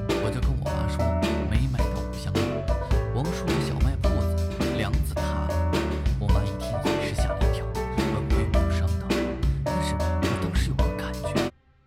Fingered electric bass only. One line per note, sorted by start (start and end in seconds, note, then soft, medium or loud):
0.09 0.48 B1 medium
0.53 0.64 C#2 medium
0.66 0.95 D2 loud
0.99 1.19 E2 medium
1.55 1.75 C2 medium
1.78 2.17 B1 medium
2.23 2.63 F#1 medium
2.68 2.88 G1 medium
2.91 3.20 A1 medium
3.26 3.45 B1 medium
3.48 3.77 C#2 medium
3.80 4.01 F1 medium
4.04 4.43 E2 loud
4.50 4.59 B1 medium
4.61 4.90 C#2 medium
4.94 5.14 D2 medium
5.18 5.46 D2 medium
5.51 5.70 E2 medium
5.73 6.02 D2 medium
6.06 6.26 C2 medium
6.29 6.68 B1 medium
6.74 7.13 F#1 medium
7.19 7.39 G1 medium
7.41 7.70 A1 medium
7.74 7.94 B1 medium
7.97 8.26 C#2 medium
8.30 8.51 F1 medium
8.54 8.93 E2 loud
8.98 9.38 B1 medium
9.43 9.63 C#2 medium
9.66 9.96 D2 medium
10.00 10.20 E2 medium
10.23 10.57 F#2 medium
10.55 10.76 C2 medium
10.79 11.18 B1 loud
11.24 11.50 F#1 medium